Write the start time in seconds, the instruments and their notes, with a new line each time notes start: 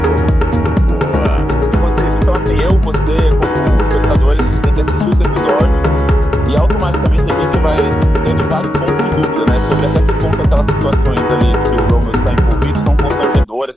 Already playing: analog synth bass D#2, felt piano C#4 D#4 F#4 A#4
0.04 synth arpeggio sound G#4, cross-stick, muted conga, shaker
0.17 mid tom, shaker
0.28 synth arpeggio sound D#3, kick, muted conga, shaker
0.41 cross-stick, shaker
0.52 analog synth bass D#2, synth arpeggio sound A#3, mid tom, shaker
0.65 cross-stick, muted conga, low conga, shaker
0.76 synth arpeggio sound F#3, kick, high conga, shaker
0.89 synth arpeggio sound D#4, muted conga
1.01 cross-stick, high conga, shaker
1.13 analog synth bass C#2, synth arpeggio sound G#3, felt piano C#4 D#4 F#4 A#4, muted conga, high conga, shaker
1.25 kick, cross-stick, shaker
1.38 synth arpeggio sound D#4, high conga, low conga
1.49 analog synth bass A#1, cross-stick, muted conga, high conga, shaker
1.62 synth arpeggio sound G#4, shaker
1.72 synth arpeggio sound G#3, felt piano D#4 F#4 G#4 B4, kick, cross-stick, muted conga, high conga, shaker
1.97 synth arpeggio sound D#3, cross-stick, muted conga, shaker
2.11 shaker
2.21 synth arpeggio sound G#4, kick, muted conga, shaker
2.35 cross-stick, shaker
2.46 analog synth bass G#1, synth arpeggio sound G#4, mid tom, shaker
2.59 cross-stick, muted conga, shaker
2.70 synth arpeggio sound F#3, kick, high conga, shaker
2.83 synth arpeggio sound G#3, muted conga
2.94 cross-stick, high conga, shaker
3.06 synth arpeggio sound D#4, muted conga, shaker
3.19 kick, cross-stick, shaker
3.31 synth arpeggio sound G#4, high conga, low conga
3.42 felt piano D#4 F#4 G#4 B4, cross-stick, muted conga, low conga, shaker
3.55 synth arpeggio sound F#4, high conga, shaker
3.66 analog synth bass G#1, synth arpeggio sound F#3, felt piano D#4 F#4 G#4 B4, kick, muted conga, high conga, shaker
3.80 cross-stick
3.91 synth arpeggio sound G#4, muted conga, shaker
4.04 cross-stick, mid tom, shaker
4.14 synth arpeggio sound D#3, kick, muted conga, shaker
4.28 shaker
4.39 analog synth bass G#1, synth arpeggio sound B3, cross-stick, mid tom, shaker
4.52 muted conga, low conga, shaker
4.64 analog synth bass B1, synth arpeggio sound F#3, kick, cross-stick, high conga, shaker
4.76 synth arpeggio sound D#4, muted conga
4.88 analog synth bass D#2, cross-stick, high conga, shaker
5.00 synth arpeggio sound G#3, muted conga, high conga, shaker
5.12 kick, shaker
5.24 synth arpeggio sound D#4, cross-stick, high conga, low conga
5.35 felt piano D#4 F#4 G#4 B4, muted conga, high conga, shaker
5.49 synth arpeggio sound G#4, cross-stick, shaker
5.60 analog synth bass C#2, synth arpeggio sound G#3, felt piano C#4 F4 G#4 B4, kick, muted conga, high conga, shaker
5.84 synth arpeggio sound D#3, cross-stick, muted conga, shaker
5.98 shaker
6.09 synth arpeggio sound G#4, kick, cross-stick, muted conga, shaker
6.22 shaker
6.33 analog synth bass C#2, synth arpeggio sound G#4, cross-stick, mid tom, shaker
6.46 muted conga, shaker
6.57 synth arpeggio sound F3, kick, high conga, shaker
6.70 synth arpeggio sound G#3, cross-stick, muted conga
6.80 high conga, shaker
6.94 synth arpeggio sound D#4, cross-stick, muted conga, shaker
7.06 kick, shaker
7.18 synth arpeggio sound G#4, high conga, low conga
7.29 felt piano C#4 F4 G#4 B4, cross-stick, muted conga, low conga, shaker
7.42 synth arpeggio sound F4, high conga, shaker
7.53 analog synth bass D#2, synth arpeggio sound F#3, felt piano C#4 D#4 F#4 A#4, kick, cross-stick, muted conga, high conga, shaker
7.78 synth arpeggio sound G#4, cross-stick, muted conga, shaker
7.91 mid tom, shaker
8.02 synth arpeggio sound D#3, kick, muted conga, shaker
8.15 cross-stick, shaker
8.27 analog synth bass D#2, synth arpeggio sound A#3, mid tom, shaker
8.39 cross-stick, muted conga, low conga, shaker
8.50 synth arpeggio sound F#3, high conga, shaker
8.64 synth arpeggio sound D#4, muted conga, shaker
8.74 cross-stick, high conga, shaker
8.88 felt piano C#4 D#4 F#4 A#4, synth arpeggio sound G#4, muted conga, high conga, shaker
8.99 synth arpeggio sound A#3, cross-stick, shaker
9.12 synth arpeggio sound D#3, high conga, low conga, shaker
9.23 cross-stick, muted conga, high conga, shaker
9.36 synth arpeggio sound D#4, shaker
9.47 analog synth bass G#1, synth arpeggio sound G#3, felt piano D#4 F#4 G#4 B4, kick, cross-stick, crash, muted conga, high conga, shaker
9.71 synth arpeggio sound D#3, cross-stick, muted conga, shaker
9.85 shaker
9.95 synth arpeggio sound G#4, kick, muted conga, shaker
10.09 cross-stick, shaker
10.20 analog synth bass G#1, synth arpeggio sound G#4, mid tom, shaker
10.33 cross-stick, muted conga, shaker
10.44 synth arpeggio sound F#3, kick, high conga, shaker
10.57 synth arpeggio sound G#3, muted conga
10.68 cross-stick, high conga, shaker
10.81 synth arpeggio sound D#4, muted conga, shaker
10.93 kick, cross-stick, shaker
11.05 synth arpeggio sound G#4, high conga, low conga
11.17 felt piano D#4 F#4 G#4 B4, cross-stick, muted conga, low conga, shaker
11.30 synth arpeggio sound F#4, high conga, shaker
11.41 analog synth bass G#1, synth arpeggio sound F#3, felt piano D#4 F#4 G#4 B4, kick, muted conga, high conga, shaker
11.54 cross-stick
11.65 synth arpeggio sound G#4, muted conga, shaker
11.78 cross-stick, mid tom, shaker
11.89 synth arpeggio sound D#3, kick, muted conga, shaker
12.03 shaker
12.14 analog synth bass G#1, synth arpeggio sound B3, cross-stick, mid tom, shaker
12.27 muted conga, low conga, shaker
12.38 analog synth bass B1, synth arpeggio sound F#3, kick, cross-stick, high conga, shaker
12.51 synth arpeggio sound D#4, muted conga
12.62 analog synth bass D#2, cross-stick, high conga, shaker
12.75 synth arpeggio sound G#3, muted conga, high conga, shaker
12.86 kick, shaker
12.99 synth arpeggio sound D#4, cross-stick, high conga, low conga
13.10 felt piano D#4 F#4 G#4 B4, muted conga, high conga, shaker
13.23 synth arpeggio sound G#4, cross-stick, shaker
13.34 analog synth bass C#2, synth arpeggio sound G#3, felt piano C#4 F4 G#4 B4, kick, muted conga, high conga, shaker